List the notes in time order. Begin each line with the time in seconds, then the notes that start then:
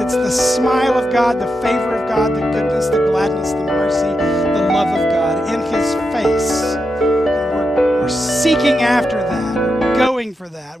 Already playing: B1 B2 B3 F#4 A4 D5
0.13 B4
0.38 B3 F#4 A4 D5
0.63 B3 F#4 A4 C#5
0.89 B3 F#4 A4 B4 D5
1.14 B3 F#4 A4 B4
1.40 B3 F#4 A4 D5
1.65 B3 F#4 A4 E5
1.90 B3 F#4 A4 D5
2.16 D2 D3 D4 F#4 A4 E5
2.41 D4 F#4 A4 E5
2.54 B4
2.67 D4 F#4 A4 E5
2.92 D4 F#4 A4 C#5
3.18 D4 F#4 A4 E5
3.43 D4 F#4 A4 E5
3.68 D4 F#4 A4 B4 D5
3.94 D4 F#4 A4 E5
4.19 E2 E3 D4 E4 A4 D5 E5
4.45 D4 E4 A4 E5
4.70 D4 E4 A4 E5 F#5
4.95 D4 E4 A4 B4 E5
5.22 D4 E4 A4 G5
5.47 D4 E4 A4 E5
5.73 D4 E4 A4 E5
5.99 D4 E4 A4 E5
6.24 D2 D3 D4 F#4 A4 E5
6.49 D4 F#4 A4 C#5
6.63 B4
6.75 D4 F#4 A4 B4
7.01 D4 F#4 A4 E5
7.26 D4 F#4 A4 B4 D5
7.51 D4 F#4 A4 E5
7.76 D4 F#4 A4 B4
8.01 B1 B2 B3 F#4 A4 D5
8.29 D5
8.53 B3 F#4 A4 D5
8.66 D5
8.79 B3 F#4 A4 D5
8.98 D5
9.04 B3 F#4 A4 C#5 D5
9.30 A1 A2 B3 E4 A4 C#5
9.55 B3 E4 A4 B4 C#5
9.81 B3 E4 A4 C#5